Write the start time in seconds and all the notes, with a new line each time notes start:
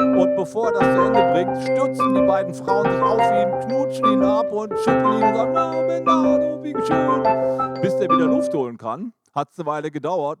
Already playing: C3 C4 D5
0.13 D5
0.63 A#4
0.80 C3 G5
0.97 A#4 C6
1.14 C5 F5 A#5
1.31 C5
1.48 G5
1.66 C5
1.99 C4 C5 D6
2.16 D5
2.67 A#4
2.84 C3 G5
3.01 A#4 C6
3.18 C5 F5 A#5
3.36 C5
3.53 G5
3.70 C5
4.03 C4 C5 D6
4.21 D5
4.71 A4
4.87 C3 G5
5.04 A4 C6
5.21 C5 E5 A5
5.40 C5
5.56 G5 E6
5.72 C5
6.06 C4 C5 D6
6.24 D5
6.75 A4
6.91 C3 G5
7.08 A4 C6
7.25 C5 E5 A5
7.42 C5
7.59 G5 E6
7.76 C5
8.09 C4 C5 D6
8.26 D5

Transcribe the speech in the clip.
Und bevor er das zu Ende bringt, stürzen die beiden Frauen sich auf ihn, knutschen ihn ab und schütteln ihn und sagen, oh, Bernardo, wie schön. Bis der wieder Luft holen kann, hat es eine Weile gedauert.